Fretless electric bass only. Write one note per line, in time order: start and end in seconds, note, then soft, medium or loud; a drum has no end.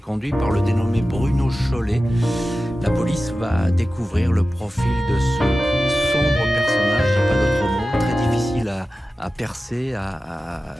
0.31 0.46 C2 medium
0.49 0.97 G2 medium
0.96 1.10 A#1 medium
1.13 1.25 C2 medium
1.27 1.53 C2 medium
1.59 1.74 C2 medium
1.77 muted fretless electric bass stroke soft
1.91 2.06 A#2 medium
2.09 2.72 A#1 medium
2.86 3.12 A#1 medium
3.36 muted fretless electric bass stroke soft
3.50 3.76 F2 medium
4.14 4.39 F2 medium
4.77 4.91 B1 medium
5.09 5.34 C2 medium
5.41 5.55 C2 medium
5.72 5.86 C3 medium
6.04 muted fretless electric bass stroke soft
6.21 6.33 C2 medium
6.35 6.61 A#2 medium
6.98 7.24 G2 medium
7.30 7.56 C2 medium
7.80 muted fretless electric bass stroke soft
7.93 8.08 A#1 medium
8.25 8.40 A#2 medium
8.58 muted fretless electric bass stroke soft